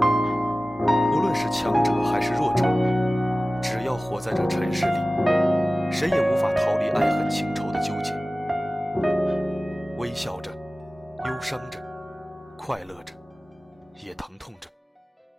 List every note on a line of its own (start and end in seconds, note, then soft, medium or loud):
0.00 0.78 A#1 medium
0.00 0.79 G#3 soft
0.00 0.81 C4 soft
0.00 0.84 D#4 soft
0.00 0.85 F4 soft
0.00 0.88 C6 medium
0.79 1.64 A#1 medium
0.79 1.66 G#3 soft
0.79 1.68 C4 soft
0.85 1.71 D#4 soft
0.85 1.72 F4 soft
0.85 1.75 A#5 medium
1.65 2.57 A#1 medium
1.65 2.58 G#3 soft
1.70 2.59 C4 soft
1.70 2.59 D#4 soft
1.74 2.61 F4 soft
1.74 2.64 G#5 medium
2.54 4.31 B1 medium
2.54 4.32 F#3 soft
2.58 4.33 C#4 medium
2.58 4.34 D#4 soft
2.63 4.36 A#4 soft
2.63 3.54 F#5 medium
4.31 5.16 G#1 medium
4.31 5.18 F#3 soft
4.31 5.20 C4 soft
4.37 5.23 F4 soft
4.37 5.24 A#4 soft
4.83 5.26 F5 medium
5.18 6.91 G#1 soft
5.18 6.96 F#3 soft
5.22 6.97 C4 soft
5.22 6.98 F4 soft
5.26 6.99 A#4 soft
5.26 6.14 D#5 medium
6.12 6.57 C#5 medium
6.56 7.03 D#5 medium
6.93 8.95 G#1 soft
6.93 8.96 G#3 soft
6.97 8.97 B3 soft
6.97 8.98 D#4 soft
7.01 8.99 G#4 soft
7.01 7.75 F5 medium
7.75 8.51 F#5 medium
8.49 9.04 F5 medium
8.95 14.19 D#2 soft
8.95 14.20 F#3 soft
8.99 14.21 C#4 soft
8.99 14.21 F4 soft
8.99 14.21 G#4 soft
9.04 13.78 D#5 medium
11.19 14.21 F#5 soft
11.19 14.21 C#6 soft
11.25 14.21 F6 soft
11.25 14.21 G#6 soft